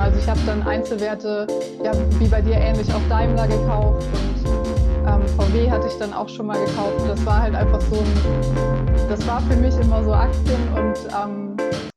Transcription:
Already playing: wobble bass D2, ambient pad D3 A3 C4 F4
0.03 tine electric piano D4 F4 A4 C5, kick
0.22 closed hi-hat
0.35 wobble bass D2, snare, closed hi-hat
0.66 tine electric piano D4 F4 A4 C5
0.85 closed hi-hat
0.98 closed hi-hat
1.48 tine electric piano D4 F4 A4 C5, closed hi-hat
1.61 closed hi-hat
1.80 tine electric piano D4 F4 A4 C5
1.92 wobble bass D2, closed hi-hat
2.11 closed hi-hat
2.24 kick, closed hi-hat
2.56 tine electric piano D4 F4 A4 C5, kick
2.74 closed hi-hat
2.87 wobble bass D2, snare, closed hi-hat
3.19 wobble bass F1, tine electric piano D4 F4 A4 C5
3.37 closed hi-hat
3.50 tine electric piano D4 F4 A4 C5, closed hi-hat
3.82 wobble bass G1, tine electric piano D4 F4 A4 C5, kick
4.00 closed hi-hat
4.14 snare, closed hi-hat
4.45 wobble bass D2, tine electric piano D4 F4 A4 C5, kick, closed hi-hat
4.64 closed hi-hat
4.76 wobble bass D2, kick, closed hi-hat
5.09 tine electric piano D4 F4 A4 C5, kick
5.27 closed hi-hat
5.40 wobble bass D2, snare, closed hi-hat
5.72 tine electric piano D4 F4 A4 C5
5.90 closed hi-hat
6.02 closed hi-hat
6.54 tine electric piano D4 F4 A4 C5, closed hi-hat
6.66 snare, closed hi-hat
6.69 snare
6.72 snare
6.75 snare
6.77 snare
6.80 snare
6.83 tine electric piano D4 F4 A4 C5, snare
6.98 wobble bass D2, closed hi-hat
7.16 closed hi-hat
7.29 kick, closed hi-hat
7.61 tine electric piano D4 F4 A4 C5, kick
7.80 closed hi-hat
7.93 wobble bass D2, snare, closed hi-hat
8.04 snare
8.14 snare
8.24 wobble bass F1, tine electric piano D4 F4 A4 C5
8.42 closed hi-hat
8.56 tine electric piano D4 F4 A4 C5, closed hi-hat
8.87 wobble bass D2, tine electric piano D4 F4 A4 C5, kick
8.97 closed hi-hat
9.19 snare, closed hi-hat
9.37 wobble bass D2, snare
9.50 tine electric piano D4 F4 A4 C5, kick, closed hi-hat
9.82 wobble bass D2, ambient pad D4, kick, closed hi-hat
10.14 tine electric piano D4 F4 A4 C5, kick
10.33 closed hi-hat
10.45 wobble bass D2, snare, closed hi-hat
10.76 tine electric piano D4 F4 A4 C5
10.95 closed hi-hat
11.09 closed hi-hat
11.59 tine electric piano D4 F4 A4 C5, closed hi-hat
11.71 snare, closed hi-hat

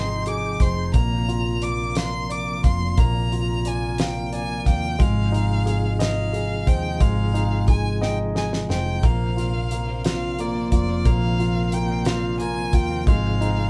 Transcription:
Already playing: fretless electric bass G#1, tonewheel organ C3 F3 G#3 D#4 G5, grand piano G#3 D#4 G#4 C5 D#5, violin C6
0.26 grand piano G#4, violin D6, closed hi-hat
0.60 fretless electric bass F1, grand piano C5, violin C6, kick, closed hi-hat
0.94 fretless electric bass A#1, grand piano A#3, tonewheel organ A#3 D4 F4, violin A#5, kick, closed hi-hat
1.28 grand piano F4, closed hi-hat
1.62 grand piano D5, violin D6, closed hi-hat
1.95 grand piano F5, violin C6, snare, closed hi-hat
2.30 grand piano D5, violin D6, closed hi-hat
2.64 fretless electric bass F1, grand piano F5, violin C6, kick, closed hi-hat
2.97 fretless electric bass A#1, grand piano A#3, violin A#5, kick, closed hi-hat
3.32 grand piano F4, closed hi-hat
3.65 grand piano D5, violin G#5, closed hi-hat
3.94 violin G#5
3.98 grand piano F5, violin G5, snare, closed hi-hat
4.33 grand piano D5, violin G#5, closed hi-hat
4.66 fretless electric bass D#2, grand piano F5, violin G5, kick, closed hi-hat
4.99 fretless electric bass G#1, tonewheel organ C3 F3 G#3 D#4, grand piano G#3, violin F5, kick, closed hi-hat
5.32 grand piano D#4, closed hi-hat
5.66 grand piano G#4, closed hi-hat
5.99 grand piano D#5, violin F5, snare, closed hi-hat
6.33 grand piano G#4, closed hi-hat
6.67 fretless electric bass D#2, grand piano C5, violin G5, kick, closed hi-hat
7.00 fretless electric bass G#1, grand piano G#3, violin F5, kick, closed hi-hat
7.34 grand piano D#4, closed hi-hat
7.68 grand piano G#4, violin G#5, kick, closed hi-hat
8.01 grand piano D#5, violin G5, snare
8.35 grand piano G#4, violin G#5, snare
8.53 snare
8.69 fretless electric bass F1, grand piano C5, violin G5, snare
9.03 fretless electric bass A#1, clean electric guitar A#2 D3 F3 A#3 C4 F4, tonewheel organ F3 A#3 D4, grand piano A#3, violin F5, kick, closed hi-hat
9.37 clean electric guitar F3 A#3 C4 F4, grand piano F4, closed hi-hat
9.54 clean electric guitar F3 A#3 C4 F4
9.71 grand piano A#3, closed hi-hat
9.88 clean electric guitar F3 A#3 C4 F4
10.04 clean electric guitar A#2 D3 F3 A#3 C4 F4, grand piano F4, violin F5, snare, closed hi-hat
10.38 clean electric guitar F3 A#3 C4 F4, grand piano A#3, violin D5, closed hi-hat
10.54 clean electric guitar F3 A#3 C4 F4
10.72 fretless electric bass F1, grand piano F4, violin D5, kick, closed hi-hat
10.88 clean electric guitar F3 A#3 C4 F4
11.05 fretless electric bass A#1, clean electric guitar A#2 D3 F3 A#3 C4 F4, grand piano A#3, violin F5, kick, closed hi-hat
11.39 clean electric guitar F3 A#3 C4 F4, grand piano F4, closed hi-hat
11.55 clean electric guitar F3 A#3 C4 F4
11.72 grand piano A#3, violin G5, closed hi-hat
11.89 clean electric guitar F3 A#3 C4 F4
12.05 clean electric guitar A#2 D3 F3 A#3 C4 F4, grand piano F4, violin F5, snare, closed hi-hat
12.39 clean electric guitar F3 A#3 C4 F4, grand piano A#3, violin G#5, closed hi-hat
12.56 clean electric guitar F3 A#3 C4 F4
12.73 fretless electric bass D#2, grand piano F4, violin G5, kick, closed hi-hat
12.90 clean electric guitar F3 A#3 C4 F4
13.07 fretless electric bass G#1, clean electric guitar G#2 D#3 F3 G#3 C4 F4, tonewheel organ C3 G#3 D#4 F4, grand piano G#3, violin F5, kick, closed hi-hat
13.40 clean electric guitar F3 G#3 C4 F4, grand piano D#4, closed hi-hat
13.56 clean electric guitar F3 G#3 C4 F4

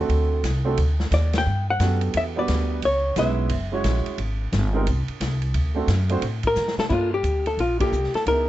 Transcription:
Already playing: upright piano A3 C4 D4
0.00 upright piano F#4 A4
0.09 upright bass D2, ride
0.43 upright bass C2, snare, hi-hat pedal, ride
0.65 upright piano A3 C4 D4 F#4 A4
0.77 upright bass D2, ride
1.00 snare
1.11 upright bass D#2, hollow-body jazz guitar D5, snare, hi-hat pedal, ride
1.33 snare, ride
1.38 hollow-body jazz guitar G5
1.46 upright bass G2
1.70 hollow-body jazz guitar F#5
1.79 upright bass F#2, upright piano B3 D4 F#4 G4 A4, snare, hi-hat pedal, ride
2.01 ride
2.14 upright bass E2, hollow-body jazz guitar E5, ride
2.36 upright piano G3 B3 D4 F#4 B4, hollow-body jazz guitar D5
2.48 upright bass D2, snare, hi-hat pedal, ride
2.82 upright bass C#2, hollow-body jazz guitar C#5, ride
3.16 upright bass B1, upright piano G#3 B3 C#4 E4 B4, hollow-body jazz guitar E5, snare, hi-hat pedal, ride
3.49 upright bass F#1, ride
3.72 upright piano G#3 C#4 E4 F#4 C#5
3.77 hollow-body jazz guitar D#5
3.84 upright bass A#1, snare, hi-hat pedal, ride
4.06 ride
4.18 upright bass G#1, ride
4.52 upright bass G1, snare, hi-hat pedal, ride
4.73 upright piano G#3 C4 D#4 G4 A#4
4.87 upright bass C2, ride
5.08 muted upright bass stroke, ride
5.20 upright bass C2, snare, hi-hat pedal, ride
5.42 ride
5.54 upright bass D2, ride
5.75 upright piano A3 C4 D4 F#4 A4
5.88 upright bass F#2, snare, hi-hat pedal, ride
6.09 upright piano A3 C4 D4 F#4 C5, ride
6.22 upright bass A2, ride
6.43 kick, ride
6.47 hollow-body jazz guitar A#4
6.55 upright bass D3, snare, hi-hat pedal
6.68 snare
6.78 hollow-body jazz guitar A4, muted upright bass stroke, snare
6.90 upright bass G2, upright piano A#3 D4 F4 A4, hollow-body jazz guitar E4 F4, kick, crash
7.14 hollow-body jazz guitar G4
7.23 upright bass D2, hi-hat pedal, ride
7.46 hollow-body jazz guitar A4, ride
7.57 upright bass A#1, hollow-body jazz guitar F4, ride
7.79 upright piano A#3 D4 F4 A4, hollow-body jazz guitar G4, kick, ride
7.92 upright bass C2, hi-hat pedal
8.04 snare
8.14 hollow-body jazz guitar A4, muted upright bass stroke, snare, ride
8.26 upright bass C#2, upright piano B3 D#4 E4 G#4, hollow-body jazz guitar A#4, ride

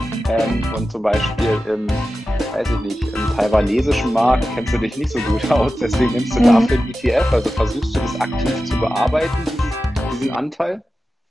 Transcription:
Already playing: tonewheel organ C3 E3 G3 B3
0.00 snare, closed hi-hat
0.12 clean electric guitar A3, muted clean electric guitar stroke, closed hi-hat
0.25 upright bass G1, clean electric guitar E4 G4 D5, kick, closed hi-hat
0.37 tonewheel organ C3 E3 G3 C4, clean electric guitar E4 G4 C5, muted upright bass stroke, snare
0.50 upright bass A1, clean electric guitar G3, muted clean electric guitar stroke, closed hi-hat
0.63 clean electric guitar E4 G4 D5, muted clean electric guitar stroke, kick, closed hi-hat
0.75 upright bass A1, clean electric guitar E3, muted clean electric guitar stroke, closed hi-hat
1.13 upright bass A1, tonewheel organ C3 E3 G3, horn section C4 E4 G4, clean electric guitar E4 G4 C5, kick, snare, crash
1.38 upright bass A1, tonewheel organ C3 E3 G3, horn section C4 E4 G4, clean electric guitar E4 G4 C5, kick, snare, crash
1.88 upright bass A1, tonewheel organ C3 G3 B3, clean electric guitar E4 G4 C5, kick, crash
2.03 snare
2.14 muted clean electric guitar stroke, closed hi-hat
2.27 upright bass G1, clean electric guitar E4 G4 D5
2.39 clean electric guitar E4 G4 C5, snare, closed hi-hat
2.52 muted clean electric guitar stroke, muted upright bass stroke
2.64 upright bass A1, tonewheel organ D4, clean electric guitar E4 G4 D5, kick, snare, closed hi-hat
2.77 muted clean electric guitar stroke
2.90 tonewheel organ E4, muted clean electric guitar stroke, closed hi-hat
3.02 muted clean electric guitar stroke, kick, snare
3.15 upright bass C2, clean electric guitar E4 G4 C5, open hi-hat
3.28 muted clean electric guitar stroke, kick, snare
3.41 tonewheel organ G4, muted clean electric guitar stroke, muted upright bass stroke, snare, closed hi-hat
3.53 upright bass A1, clean electric guitar E4 G4 C5, kick
3.58 tonewheel organ A4
3.66 muted clean electric guitar stroke, snare, closed hi-hat
3.78 upright bass G#1, muted clean electric guitar stroke, kick
3.91 upright bass A1, clean electric guitar E4 G4 C5, kick, closed hi-hat
4.05 snare
4.16 tonewheel organ C3 G3 B3, muted clean electric guitar stroke, closed hi-hat
4.28 upright bass G1, clean electric guitar E4 G4 D5
4.41 clean electric guitar E4 G4 C5, snare, closed hi-hat
4.53 muted clean electric guitar stroke, muted upright bass stroke
4.66 upright bass A1, clean electric guitar E4 G4 D5, kick, closed hi-hat
4.79 muted clean electric guitar stroke
4.91 tonewheel organ G4, muted clean electric guitar stroke, closed hi-hat
5.04 muted clean electric guitar stroke, kick
5.10 tonewheel organ A4
5.17 upright bass C2, clean electric guitar E4 G4 C5, snare, open hi-hat
5.27 tonewheel organ C5, muted clean electric guitar stroke, kick
5.42 tonewheel organ C3 G3 B3 A4, muted clean electric guitar stroke, muted upright bass stroke, snare, closed hi-hat
5.55 upright bass A1, clean electric guitar E4 G4 C5, kick
5.60 tonewheel organ G4
5.69 closed hi-hat
5.77 tonewheel organ D#4, muted clean electric guitar stroke
5.81 upright bass G#1
5.93 upright bass A1, tonewheel organ C3 G3 B3 E4, clean electric guitar E4 G4 C5, kick, closed hi-hat
6.07 tonewheel organ D4, snare
6.18 muted clean electric guitar stroke, closed hi-hat
6.28 upright bass G1, tonewheel organ C4, clean electric guitar G4 D5
6.32 clean electric guitar E4
6.43 clean electric guitar E4 G4 C5, snare, closed hi-hat
6.56 muted clean electric guitar stroke, muted upright bass stroke
6.68 upright bass A1, tonewheel organ C3 G3 B3, clean electric guitar E4 G4 D5, kick, snare, closed hi-hat
6.81 muted clean electric guitar stroke
6.94 tonewheel organ C5, closed hi-hat
7.06 muted clean electric guitar stroke, kick, snare
7.19 upright bass C2, clean electric guitar E4 G4 C5, open hi-hat
7.32 muted clean electric guitar stroke, kick, snare
7.44 muted clean electric guitar stroke, muted upright bass stroke, snare, closed hi-hat
7.57 upright bass A1, clean electric guitar E4 G4 C5, kick
7.69 tonewheel organ E4, muted clean electric guitar stroke, snare, closed hi-hat
7.82 upright bass G#1, muted clean electric guitar stroke, kick
7.94 upright bass A1, tonewheel organ C3 G3 B3, clean electric guitar E4 G4 C5, kick, closed hi-hat
8.09 snare
8.20 muted clean electric guitar stroke, closed hi-hat
8.32 upright bass G1, clean electric guitar E4 G4 D5
8.45 clean electric guitar E4 G4 C5, snare, closed hi-hat
8.57 muted clean electric guitar stroke, muted upright bass stroke
8.70 upright bass A1, clean electric guitar E4 G4 D5, kick, closed hi-hat
8.83 muted clean electric guitar stroke
8.95 tonewheel organ C3 G3 B3, horn section C4 E4 G4, muted clean electric guitar stroke, closed hi-hat
9.07 muted clean electric guitar stroke, kick
9.20 upright bass C2, clean electric guitar E4 G4 C5, snare, open hi-hat
9.33 horn section C4 E4 G4, muted clean electric guitar stroke, kick
9.46 muted clean electric guitar stroke, muted upright bass stroke, snare, closed hi-hat
9.59 upright bass A1, clean electric guitar E4 G4 C5, kick, snare
9.71 horn section C4 E4 G4, muted clean electric guitar stroke, closed hi-hat
9.84 upright bass G#1, muted clean electric guitar stroke, kick
9.96 upright bass A1, clean electric guitar A3 E4 G4 C5, tonewheel organ G4, kick, closed hi-hat, tambourine
10.10 snare
10.22 tonewheel organ C3 G3 B3, muted clean electric guitar stroke, closed hi-hat

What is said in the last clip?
Ähm, und zum Beispiel im, weiß ich nicht, im taiwanesischen Markt kennst du dich nicht so gut aus, deswegen nimmst du mhm. dafür ein ETF. Also versuchst du das aktiv zu bearbeiten, dieses, diesen Anteil?